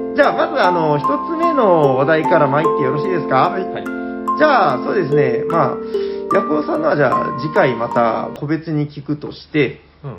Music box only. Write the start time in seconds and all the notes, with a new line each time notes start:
Already playing: C4 A4 F5
0.24 F5 G5
0.64 C4 A5
1.04 C6
1.43 C4 C6
1.83 G4 G5
2.24 C4 A5
2.64 A4 C6
3.04 C4
3.46 F5
3.86 C4 F6
4.28 C6
4.70 C4
5.12 A4
5.50 A#3 E6
5.94 G4
6.31 D6
6.35 A#3
6.75 D5
7.12 A#3 C6
7.56 A#5
7.91 A#5
7.96 A#3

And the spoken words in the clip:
じゃあ、まず、あの、一つ目の話題から参ってよろしいですか？はい。はい。じゃあ、そうですね、まあ、ヤコウさんのはじゃあ、次回また個別に聞くとして、うん。